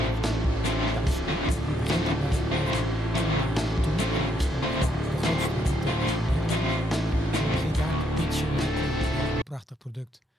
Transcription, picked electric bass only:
0.00 1.06 A1 medium
1.06 1.45 D1 medium
1.48 2.70 D1 medium
2.72 4.40 A1 medium
4.40 4.79 D1 medium
4.82 6.04 D1 medium
6.07 7.71 A1 medium
7.75 9.40 D1 medium

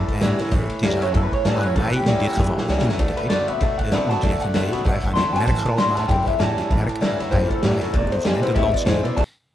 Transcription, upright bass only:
0.08 muted upright bass stroke medium
0.21 0.35 A2 medium
0.39 muted upright bass stroke medium
0.52 0.66 A1 loud
0.70 muted upright bass stroke medium
0.83 0.97 C#2 loud
1.01 1.11 E2 medium
1.14 1.28 F#2 medium
1.32 muted upright bass stroke medium
1.45 1.59 A2 loud
1.63 muted upright bass stroke medium
1.76 1.89 A1 loud
1.93 muted upright bass stroke medium
2.07 2.20 C#2 medium
2.25 2.35 E2 medium
2.38 2.51 F#2 medium
2.56 muted upright bass stroke medium
2.68 2.82 C#2 medium
2.86 muted upright bass stroke medium
2.99 3.13 D2 loud
3.17 muted upright bass stroke medium
3.30 3.44 F#2 medium
3.49 3.59 A2 medium
3.61 3.75 B2 medium
3.79 muted upright bass stroke medium
3.93 4.06 D3 medium
4.11 muted upright bass stroke medium
4.24 4.37 D2 loud
4.42 muted upright bass stroke medium
4.55 4.68 F#2 medium
4.73 4.83 A2 medium
4.86 4.99 B2 medium
5.04 muted upright bass stroke medium
5.17 5.30 D3 medium
5.34 muted upright bass stroke medium
5.47 5.61 A1 loud
5.66 muted upright bass stroke medium
5.78 5.92 C#2 medium
5.96 6.06 E2 medium
6.09 6.23 F#2 medium
6.27 muted upright bass stroke medium
6.40 6.54 A2 medium
6.58 muted upright bass stroke medium
6.71 6.84 A1 loud
6.89 muted upright bass stroke medium
7.02 7.15 C#2 loud
7.20 7.30 E2 medium
7.32 7.46 F#2 medium
7.50 muted upright bass stroke medium
7.64 7.77 A2 medium
7.81 muted upright bass stroke medium
7.94 8.08 E1 loud
8.13 muted upright bass stroke medium
8.25 8.39 G#1 medium
8.44 8.53 B1 medium
8.56 8.70 C#2 medium
8.74 muted upright bass stroke medium
8.87 9.01 E2 medium
9.05 muted upright bass stroke medium
9.17 9.24 D2 loud

